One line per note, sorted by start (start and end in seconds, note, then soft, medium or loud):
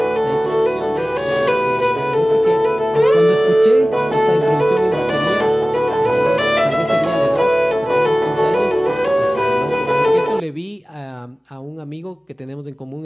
0.00 3.91 D2 medium
0.00 0.29 A2 medium
0.00 3.91 A2 medium
0.00 0.31 E3 medium
0.00 0.31 D4 medium
0.00 0.32 F#4 medium
0.00 0.18 B4 medium
0.16 0.47 A4 medium
0.30 0.47 A2 soft
0.30 0.46 E3 medium
0.30 0.45 D4 soft
0.30 0.45 F#4 medium
0.46 0.81 A2 soft
0.46 0.82 E3 soft
0.46 0.81 D4 medium
0.46 0.79 F#4 soft
0.46 0.67 A4 medium
0.66 0.80 B4 medium
0.80 0.95 E3 soft
0.80 0.97 D4 soft
0.80 0.96 F#4 soft
0.80 0.99 A4 medium
0.95 1.28 G2 medium
0.95 1.29 E3 medium
0.95 1.30 B3 medium
0.95 1.31 G4 medium
0.95 1.18 B4 medium
1.17 1.49 C#5 medium
1.29 1.45 G2 soft
1.29 1.45 E3 medium
1.29 1.44 B3 soft
1.29 1.44 G4 medium
1.45 1.80 G2 medium
1.45 1.80 E3 medium
1.45 1.79 B3 medium
1.45 1.77 G4 medium
1.45 1.80 B4 medium
1.78 1.96 E3 soft
1.78 1.95 B3 soft
1.78 1.95 G4 soft
1.78 1.95 B4 medium
1.95 2.28 C#3 medium
1.95 2.29 B3 medium
1.95 2.30 E4 medium
1.95 2.31 A4 medium
1.95 2.15 B4 medium
2.13 2.44 A4 medium
2.29 2.45 C#3 medium
2.29 2.45 B3 medium
2.29 2.45 E4 medium
2.29 2.43 A4 medium
2.45 2.80 C#3 soft
2.45 2.79 B3 medium
2.45 2.79 E4 soft
2.45 2.78 A4 medium
2.45 2.66 A4 medium
2.64 2.79 B4 medium
2.78 2.94 B3 soft
2.78 2.95 E4 soft
2.78 2.94 A4 soft
2.78 2.97 A4 medium
2.94 3.27 D3 medium
2.94 3.28 F#3 medium
2.94 3.28 A3 medium
2.94 3.29 A4 medium
2.94 3.62 D5 medium
3.27 3.43 D3 medium
3.27 3.43 F#3 medium
3.27 3.42 A3 medium
3.27 3.42 A4 medium
3.43 3.91 D3 medium
3.43 3.79 F#3 medium
3.43 3.77 A3 medium
3.43 3.76 A4 medium
3.77 3.92 F#3 soft
3.77 3.92 A3 soft
3.77 3.93 A4 soft
3.92 7.89 D2 medium
3.92 7.89 A2 medium
3.92 4.24 B2 medium
3.92 4.26 D3 medium
3.92 4.26 A3 medium
3.92 4.27 F#4 medium
3.92 4.09 B4 medium
3.92 4.10 B4 medium
4.11 4.40 A4 medium
4.11 4.41 A4 medium
4.26 4.41 B2 medium
4.26 4.40 D3 medium
4.26 4.40 A3 medium
4.26 4.39 F#4 medium
4.41 4.76 B2 medium
4.41 4.77 D3 medium
4.41 4.75 A3 medium
4.41 4.74 F#4 medium
4.41 4.59 A4 medium
4.41 4.61 A4 medium
4.60 4.78 B4 medium
4.60 4.90 B4 medium
4.75 4.91 D3 soft
4.75 4.92 A3 soft
4.75 4.91 F#4 soft
4.75 4.93 A4 medium
4.91 5.24 B2 medium
4.91 5.25 D3 medium
4.91 5.26 B3 medium
4.91 5.27 F#4 medium
4.91 5.11 B4 medium
4.91 5.09 B4 medium
5.09 5.26 D5 medium
5.09 5.42 D5 medium
5.25 5.40 B2 medium
5.25 5.40 D3 medium
5.25 5.39 B3 medium
5.25 5.38 F#4 medium
5.25 5.42 B4 medium
5.40 5.75 B2 medium
5.40 5.75 D3 medium
5.40 5.75 B3 medium
5.40 5.73 F#4 medium
5.40 5.75 A4 medium
5.44 5.61 A4 medium
5.62 5.77 A4 medium
5.74 5.89 D3 soft
5.74 5.90 B3 soft
5.74 5.90 F#4 soft
5.74 5.90 B4 medium
5.74 5.92 B4 medium
5.88 6.22 G2 medium
5.88 6.23 D3 medium
5.88 6.24 B3 medium
5.88 6.25 E4 medium
5.88 6.07 A4 medium
5.93 6.09 A4 medium
6.05 6.39 B4 medium
6.09 6.25 B4 medium
6.23 6.40 G2 medium
6.23 6.39 D3 medium
6.23 6.39 B3 medium
6.23 6.38 E4 medium
6.23 6.40 C#5 medium
6.38 6.75 G2 medium
6.38 6.74 D3 medium
6.38 6.74 B3 medium
6.38 6.73 E4 medium
6.38 6.58 D5 medium
6.38 6.57 D5 medium
6.57 6.70 E5 medium
6.57 6.72 E5 medium
6.70 6.90 E4 soft
6.70 6.86 E5 medium
6.70 6.88 E5 medium
6.75 6.89 D3 soft
6.75 6.90 B3 soft
6.87 7.21 A2 medium
6.87 7.23 E3 medium
6.87 7.24 C#4 medium
6.87 7.25 E4 medium
6.87 7.05 E5 medium
6.87 7.06 E5 medium
7.06 7.36 C#5 medium
7.22 7.39 A2 medium
7.22 7.38 E3 medium
7.22 7.38 C#4 medium
7.22 7.37 E4 medium
7.38 7.74 A2 soft
7.38 7.74 E3 soft
7.38 7.72 C#4 medium
7.38 7.71 E4 medium
7.38 7.73 B4 medium
7.38 7.72 B4 medium
7.71 7.88 E3 soft
7.71 7.89 C#4 soft
7.71 7.88 E4 soft
7.71 7.87 A4 medium
7.71 7.89 A4 medium
7.87 10.40 D2 medium
7.87 8.21 A2 medium
7.87 10.40 A2 medium
7.87 8.23 E3 medium
7.87 8.23 D4 medium
7.87 8.23 F#4 medium
7.87 8.07 B4 medium
7.87 8.06 B4 medium
8.06 8.35 A4 medium
8.06 8.21 A4 medium
8.22 8.38 A2 medium
8.22 8.38 E3 medium
8.22 8.37 D4 medium
8.22 8.36 F#4 medium
8.22 8.37 B4 medium
8.36 8.73 A2 medium
8.36 8.74 E3 medium
8.36 8.72 D4 medium
8.36 8.70 F#4 medium
8.36 8.55 A4 medium
8.36 8.53 A4 medium
8.53 8.72 B4 medium
8.53 8.57 C#5 soft
8.58 8.72 B4 medium
8.70 8.87 E3 soft
8.70 8.88 D4 soft
8.70 8.88 F#4 soft
8.70 8.88 A4 medium
8.86 9.19 G2 medium
8.86 9.20 E3 medium
8.86 9.21 B3 medium
8.86 9.22 G4 medium
8.86 9.06 B4 medium
9.05 9.36 C#5 medium
9.05 9.38 C#5 medium
9.21 9.37 G2 medium
9.21 9.37 E3 medium
9.21 9.36 B3 medium
9.21 9.35 G4 medium
9.37 9.72 G2 medium
9.37 9.72 E3 soft
9.37 9.71 B3 medium
9.37 9.69 G4 medium
9.37 9.69 B4 medium
9.37 9.70 B4 medium
9.70 9.87 E3 soft
9.70 9.86 B3 soft
9.70 9.87 G4 soft
9.70 9.86 B4 medium
9.70 9.89 B4 medium
9.86 10.20 C#3 medium
9.86 10.21 B3 medium
9.86 10.22 E4 medium
9.86 10.23 A4 medium
9.86 10.06 B4 medium
9.86 10.08 B4 medium
10.05 10.19 A4 medium
10.05 10.17 A4 medium
10.18 10.37 C#3 soft
10.18 10.28 B4 medium
10.22 10.38 B3 medium
10.22 10.37 E4 medium
10.22 10.36 A4 medium
10.22 10.37 A4 medium
10.28 10.37 A4 medium